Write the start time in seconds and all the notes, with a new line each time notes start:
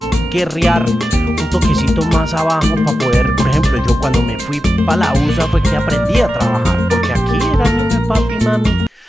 Already playing: A#1 D3 A#3 C4
0.01 A4, closed hi-hat
0.12 A#3 A#4, kick, cross-stick, closed hi-hat, low conga, maracas
0.38 muted clean electric guitar stroke, closed hi-hat, muted conga, maracas
0.50 closed hi-hat
0.62 A#2 D5, kick, cross-stick, closed hi-hat, high conga, maracas
0.76 A3 C5
0.86 A#3, closed hi-hat, high conga, maracas
1.00 D5, cross-stick, closed hi-hat, maracas
1.11 D#2 D#3 G3 C4 G4, kick, closed hi-hat, muted conga, maracas
1.27 A#3
1.37 A#4, cross-stick, closed hi-hat, muted conga, maracas
1.51 D#2, closed hi-hat
1.62 C5, kick, cross-stick, closed hi-hat, muted conga, high conga, maracas
1.76 C4 A#4
1.87 A#3, kick, closed hi-hat, high conga, maracas
2.01 A4, closed hi-hat
2.11 A#3 A#4, kick, cross-stick, closed hi-hat, maracas
2.37 C5, closed hi-hat, muted conga, maracas
2.50 closed hi-hat
2.61 D#3 D5, kick, cross-stick, closed hi-hat, high conga, maracas
2.77 A3 C5
2.87 A#3, closed hi-hat, maracas
3.00 D5, cross-stick, closed hi-hat, maracas
3.12 C2 D#3 G3 C4 D5, kick, closed hi-hat, muted conga, maracas
3.27 A#3
3.38 C5, cross-stick, closed hi-hat, muted conga, high conga, low conga, maracas
3.52 C2, closed hi-hat, maracas
3.63 D5, kick, cross-stick, closed hi-hat, muted conga, maracas
3.77 C4 C5
3.88 A#3, kick, closed hi-hat, maracas
4.02 A4, closed hi-hat, maracas
4.14 A#3 A#4, kick, cross-stick, closed hi-hat, low conga, maracas
4.28 maracas
4.39 C5, closed hi-hat, muted conga, maracas
4.53 closed hi-hat, maracas
4.64 F2 D5, kick, cross-stick, closed hi-hat, high conga, maracas
4.78 A3 C5
4.89 A#3, closed hi-hat, high conga, maracas
5.03 D5, cross-stick, closed hi-hat, maracas
5.15 A#1 C4 C5, kick, crash, muted conga, maracas
5.28 A#3 D5
5.40 C5, cross-stick, closed hi-hat, muted conga, maracas
5.53 G1, kick
5.65 A#4 C5, kick, cross-stick, muted conga, high conga, maracas
5.79 C4 A#4, maracas
5.90 A#1 A#3 D5, closed hi-hat, maracas
6.05 maracas
6.15 A#3 C5, kick, cross-stick, muted conga, maracas
6.29 A#4
6.40 A#2 A4 C5, closed hi-hat, high conga, maracas
6.55 maracas
6.65 F2 A#4, kick, cross-stick, high conga, maracas
6.78 A3, maracas
6.90 A#3 A#4 D5, closed hi-hat, maracas
7.03 cross-stick, maracas
7.15 A#1 C4 G4 C5, kick, muted conga, maracas
7.29 A#3 D5
7.40 C5, cross-stick, closed hi-hat, muted conga, maracas
7.54 G1 A4, kick
7.65 A#4, kick, cross-stick, muted conga, high conga, maracas
7.79 C4 A#4, maracas
7.90 A#1 A#3 A#4, closed hi-hat, high conga, maracas
8.04 maracas
8.15 A#3 C5, kick, cross-stick, muted conga, maracas
8.29 A#4
8.40 A#2 A4, closed hi-hat, maracas
8.53 maracas
8.65 F2 A#4, kick, cross-stick, high conga, low conga, maracas
8.78 A3, maracas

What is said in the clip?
guerrear un toquecito más abajo para poder, por ejemplo, yo cuando me fui para la USA fue que aprendí a trabajar, porque aquí era niño de papi, mami,